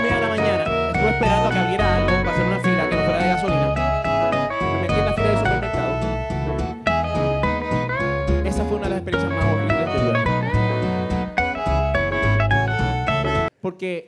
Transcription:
0.00 E4 C#5
0.09 F#2 C#3 E3 A#3 C#4 E4 F#4 A#4
0.37 C#3 E3 A#3 C#4 E4 F#4 A#4 D#5
0.65 D#2 C#3 E3 A#3 C#4 F#4 A#4 E5
0.94 C#2 C#3 E3 A#3 C#4 F#4 A#4 F#5
1.23 B1 B2 F#3 A3 D#4 F#4 D#5 A5
1.38 B3 D#4 F#4 A4 B4
1.51 B2 F#3 A3 D#4 F#4 A4 F#5
1.79 F#1 B2 F#3 A3 D#4 F#4 D#5
1.95 B3 D#4 F#4 A4 B4
2.07 B2 F#3 A3 D#4 F#4 C#5
2.25 D#4 B4
2.35 B1 B2 F#3 A3 D#4 F#4
2.64 B2 F#3 A3 D#4 F#4 C#5
2.80 B3 D#4 F#4 A4 B4
2.92 F#1 B2 F#3 A3 D#4 F#4 D#5
3.20 B2 F#3 A3 D#4 F#4 A4 F#5
3.48 C#2 C#3 E3 B3 C#4 G#4 D#5
3.76 C#3 E3 B3 C#4 G#4 E5
4.04 G#1 C#3 E3 B3 C#4 G#4 E5
4.21 B3 C#4 E4 G#4 B4
4.32 C#3 E3 B3 C#4 G#4 D#5
4.50 E4 C#5
4.60 F#2 C#3 E3 A#3 C#4 F#4
4.89 F#1 C#3 E3 A#3 C#4 F#4 D#5
5.17 G#1 C#3 E3 A#3 C#4 F#4 A#4 E5
5.34 A#3 C#4 E4 F#4 A#4
5.45 A#1 C#3 E3 A#3 C#4 F#4 A#4 F#5
5.63 A4 E5
5.73 B1 B2 E3 A3 E4 F#4
6.01 B2 E3 A3 E4 F#4
6.30 C#2 B2 E3 A3 E4 F#4
6.46 A3 B3 E4 F#4 A4
6.58 D#2 B2 E3 A3 E4 F#4
6.86 E2 E3 G#3 B3 D#4 G#4 E5
7.04 G#4 D#5
7.14 C#2 E3 G#3 B3 D#4 E4 G#4
7.43 D#2 E3 G#3 B3 D#4 G#4 B4
7.62 D#4 B4
7.71 B1 E3 G#3 B3 D#4 G#4
7.89 F4 C#5
7.99 C#2 C#3 G#3 B3 F4 G#4
8.27 D2 C#3 G#3 B3 F4 G#4
8.44 G#3 B3 C#4 F4 G#4
8.55 D#2 C#3 G#3 B3 F4 G#4
8.84 F2 C#3 G#3 B3 F4 G#4
9.12 F#2 C#3 E3 A#3 C#4 F#4 A#4
9.31 E4 C#5
9.41 G#2 C#3 E3 A#3 C#4 F#4
9.57 F#3 A#3 C#4 E4 F#4
9.69 F#2 C#3 E3 A#3 C#4 F#4 A#4 E5
9.87 F#4 D#5
9.97 A#2 C#3 E3 A#3 C#4 F#4
10.15 E4 C#5
10.25 B2 F#3 A3 D#4 F#4 B4
10.43 D#4 B4
10.53 A2 B2 F#3 A3 D#4 F#4
10.69 F#3 A3 B3 D#4 F#4
10.82 F#2 B2 F#3 A3 D#4 F#4
11.10 D#2 B2 F#3 A3 D#4 F#4
11.27 muted upright bass stroke
11.38 E2 E3 B3 C#4 G#4 B4 F#5
11.55 G#4 E5, muted upright bass stroke
11.66 C#2 E3 B3 C#4 G#4
11.94 F#1 E3 B3 C#4 E4 G#4 C#5
12.11 G#3 B3 C#4 E4 G#4 C#5
12.22 G#1 E3 B3 C#4 G#4
12.40 G#4 E5
12.50 A1 C#3 E3 A3 C#4 F#4 C#5 G#5
12.68 A4 F#5
12.78 B1 C#3 E3 A3 C#4 F#4
13.06 C#2 C#3 E3 A3 C#4 F#4 A4 E5
13.24 A3 C#4 E4 F#4 A4 E5
13.35 E2 C#3 E3 A3 C#4 F#4

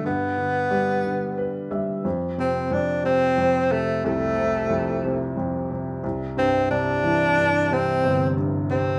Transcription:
0.04 G2 B3
0.37 D3
0.70 G3
1.04 D3
1.38 B4
1.71 G3 E5
2.05 F2
2.38 C3 C4
2.71 F2 D4
3.04 C3 C4
3.37 F2
3.71 C3 A3
4.04 C2 A3
4.38 C3
4.70 F2
5.05 C3
5.37 F2
5.70 C3
6.04 C2
6.37 G2 C4
6.71 C3 D4
7.03 E3
7.37 G2
7.71 C3 C4
8.04 G1
8.37 G2
8.70 C3 C4

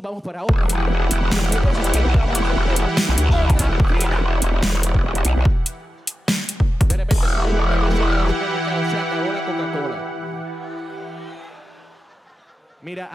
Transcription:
0.49 E1 E3 E4 G4 F#5, kick
0.69 closed hi-hat
1.11 E1, closed hi-hat
1.32 E1, snare
1.52 closed hi-hat
1.63 kick
1.84 closed hi-hat
1.94 B1, closed hi-hat
2.05 B1
2.14 kick
2.26 E1
2.35 closed hi-hat
2.56 E1
2.76 closed hi-hat
2.97 snare
3.08 B1
3.18 D2, closed hi-hat
3.29 kick
3.50 kick, closed hi-hat
3.59 B1, kick, closed hi-hat
3.70 E1
3.80 E1, kick
4.01 closed hi-hat
4.42 E1, closed hi-hat
4.63 E1, snare
4.83 closed hi-hat
4.95 kick
5.15 closed hi-hat
5.25 B1, closed hi-hat
5.36 B1
5.45 kick
5.66 closed hi-hat
6.07 closed hi-hat
6.28 snare
6.49 closed hi-hat
6.60 kick
6.81 kick, closed hi-hat
6.90 kick, closed hi-hat
7.11 E1 E3 E4 G4 F#5, kick, crash

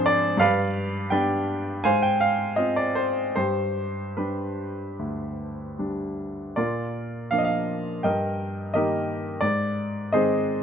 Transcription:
Already playing: G#2 F3 C4 D4 F4 G#4 C5
0.06 D5
0.37 G2 B4 D5 F5
1.10 G3 B3 D4 B4 D5 G5
1.84 G#2 C5 F5 G#5
2.02 G5
2.21 F5
2.56 C4 F4 D#5
2.76 D5
2.95 C5
3.36 G2 G4 C5
4.17 G3 D4 G4 B4
4.99 D2
5.79 G3 D4
6.56 A#2 F4 A#4 D5
7.31 F3 A#3 D4 F5
7.38 D#5
7.44 F5
8.03 G2 A#4 D#5 G5
8.74 D#3 A#3 D#4 G4 A#4 D#5
9.41 G#2 D5
10.12 D#3 G#3 C4 G#4 C5 D#5

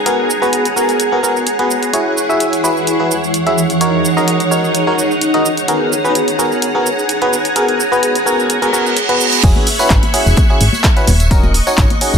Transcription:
Already playing: G#4 C#5 F#5 G#5 A#5
0.06 B3 F#4 G#4 A#4, closed hi-hat, shaker
0.30 shaker
0.42 B3 F#4 G#4 B4, shaker
0.53 closed hi-hat, shaker
0.65 closed hi-hat, shaker
0.76 B3 F#4 G#4 A#4, shaker
0.89 closed hi-hat, shaker
1.00 closed hi-hat, shaker
1.12 B3 F#4 G#4 A#4
1.23 B3 F#4 G#4 A#4, shaker
1.36 shaker
1.47 closed hi-hat, shaker
1.59 B3 F#4 G#4 B4, closed hi-hat
1.71 shaker
1.83 closed hi-hat, shaker
1.93 E3 E4 F#4 G#4 C#5 G#5, closed hi-hat, shaker
2.15 F#5, shaker
2.29 E4 F#4 G#4 E5, shaker
2.39 C#5, closed hi-hat, shaker
2.53 closed hi-hat, shaker
2.64 E4 F#4 G#4 B4, shaker
2.77 shaker
2.87 closed hi-hat, shaker
3.00 E4 F#4 G#4 B4
3.11 shaker
3.24 shaker
3.34 closed hi-hat, shaker
3.46 E4 F#4 G#4 E5, closed hi-hat
3.58 shaker
3.70 closed hi-hat, shaker
3.81 D#4 F#4 A#4 C#5, closed hi-hat, shaker
4.05 shaker
4.17 D#4 F#4 A#4 D#5, shaker
4.28 closed hi-hat, shaker
4.40 closed hi-hat, shaker
4.51 D#4 F#4 A#4 C#5, shaker
4.64 shaker
4.75 closed hi-hat, shaker
4.87 D#4 F#4 A#4 C#5
4.99 shaker
5.11 shaker
5.21 closed hi-hat, shaker
5.34 D#4 F#4 A#4 D#5, closed hi-hat
5.46 shaker
5.57 closed hi-hat, shaker
5.68 B3 F#4 G#4 A#4 F#5 G#5 A#5, closed hi-hat, shaker
5.93 shaker
6.04 B3 F#4 G#4 B4, shaker
6.15 closed hi-hat, shaker
6.28 closed hi-hat, shaker
6.39 B3 F#4 G#4 A#4, shaker
6.52 shaker
6.62 closed hi-hat, shaker
6.75 B3 F#4 G#4 A#4
6.86 shaker
6.99 shaker
7.09 closed hi-hat, shaker
7.22 B3 F#4 G#4 B4, closed hi-hat
7.33 shaker
7.45 closed hi-hat, shaker
7.56 B3 F#4 G#4 A#4, closed hi-hat, shaker
7.68 closed hi-hat
7.80 shaker
7.92 B3 F#4 G#4 B4, shaker
8.03 closed hi-hat, shaker
8.15 closed hi-hat, shaker
8.26 B3 F#4 G#4 A#4, shaker
8.40 shaker
8.50 closed hi-hat, reverse cymbal, shaker
8.62 B3 F#4 G#4 A#4, closed hi-hat, shaker
8.73 B3 F#4 G#4 A#4, shaker
8.86 shaker
8.97 closed hi-hat, shaker
9.09 B3 F#4 G#4 B4, closed hi-hat
9.21 shaker
9.33 closed hi-hat, shaker
9.43 E1 C#4 E4 F#4 G#4 E5 C#6 F#6 G#6, kick, closed hi-hat, tambourine, crash, shaker
9.56 tambourine, high conga
9.67 open hi-hat, shaker
9.79 C#4 E4 F#4 B4, tambourine, shaker
9.90 G#1, kick, clap, closed hi-hat, shaker
10.03 closed hi-hat, tambourine, high conga
10.14 C#4 E4 F#4 G#4, open hi-hat, shaker
10.26 E1, tambourine, shaker
10.37 kick, closed hi-hat, tambourine, high conga, shaker
10.50 C#4 E4 F#4 G#4, tambourine
10.61 G#1, open hi-hat, shaker
10.73 tambourine, high conga, shaker
10.84 kick, clap, closed hi-hat, tambourine, shaker
10.97 C#4 E4 F#4 B4, closed hi-hat, tambourine
11.07 D#1, open hi-hat, high conga, shaker
11.20 closed hi-hat, tambourine, shaker
11.31 C#4 D#4 F#4 A#4 D#5 C#6 F#6, kick, closed hi-hat, tambourine, shaker
11.43 tambourine, high conga
11.54 open hi-hat, shaker
11.67 C#4 D#4 F#4 C#5, tambourine, shaker
11.78 G#1, kick, clap, closed hi-hat, shaker
11.90 closed hi-hat, tambourine, high conga
12.01 C#4 D#4 F#4 G#4, open hi-hat, shaker
12.14 D#1, tambourine, shaker

